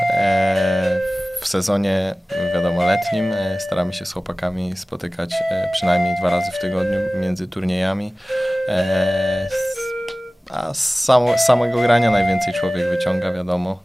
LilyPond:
\new Staff \with { instrumentName = "Pan flute" } { \time 6/8 \key d \minor \tempo 4. = 80 f''4 d''8 c''4 r8 | r4. d''4 f''8 | d''2 r4 | r4. e''4 f''8~ |
f''8 f''8 d''8 c''4 r8 | r4. c''4 d''8~ | d''4 c''8 bes'4 r8 | r4. e''4 f''8~ |
f''4 d''8 c''4 r8 | }